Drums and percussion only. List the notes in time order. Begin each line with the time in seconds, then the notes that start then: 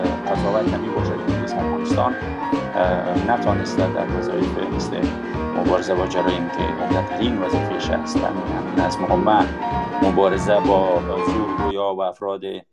0.04 kick, snare, hi-hat pedal
0.24 snare
0.30 snare
0.35 kick, snare, crash
0.55 snare
0.61 snare
0.66 kick, snare, hi-hat pedal
0.86 snare
0.96 kick, snare
1.07 snare
1.17 snare
1.28 kick, snare, hi-hat pedal
1.48 snare
1.58 kick, snare
1.79 snare
1.85 snare
1.90 kick, snare, hi-hat pedal
2.10 snare
2.17 snare
2.21 kick, snare
2.41 snare
2.52 kick, snare, hi-hat pedal
2.72 snare
2.78 snare
2.84 kick, snare
3.04 snare
3.09 snare
3.15 kick, snare, hi-hat pedal
3.35 snare
3.46 kick, snare
3.57 snare
3.66 snare
3.77 kick, snare, hi-hat pedal
3.98 snare
4.09 kick, snare
4.29 snare
4.35 snare
4.41 kick, snare, hi-hat pedal
4.61 snare
4.72 kick, snare
4.82 snare
4.92 snare
5.03 kick, snare, hi-hat pedal
5.22 snare
5.28 snare
5.34 kick, snare
5.54 snare
5.60 snare
5.65 kick, snare, hi-hat pedal
5.85 snare
5.91 snare
5.96 kick, snare
6.16 snare
6.27 kick, snare, hi-hat pedal
6.48 snare
6.53 snare
6.59 kick, snare
6.80 snare
6.85 snare
6.90 kick, snare, hi-hat pedal
7.10 snare
7.21 kick, snare
7.41 snare
7.52 kick, snare, hi-hat pedal
7.73 snare
7.78 snare
7.84 kick, snare
8.03 snare
8.09 snare
8.15 kick, snare, hi-hat pedal
8.35 snare
8.46 kick, snare
8.56 snare
8.66 snare
8.77 kick, snare, hi-hat pedal
8.97 snare
9.03 snare
9.09 kick, snare
9.28 snare
9.34 snare
9.39 kick, snare, hi-hat pedal
9.60 snare
9.65 snare
9.71 kick, snare
9.81 snare
9.91 snare
10.02 kick, snare, hi-hat pedal
10.22 snare
10.33 kick, snare
10.53 snare
10.59 snare
10.64 kick, snare, hi-hat pedal
10.84 snare
10.90 snare
10.96 kick, snare
11.15 snare
11.27 kick, snare, hi-hat pedal
11.47 snare
11.58 kick, snare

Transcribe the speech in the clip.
قضاوت همی باشه که پلیس افغانستان نتانسته در وظایف مثل مبارزه با جرایم که عمده ترین وظیفهش است. تامین هم نظم همه مبارزه با زورگویا و افراد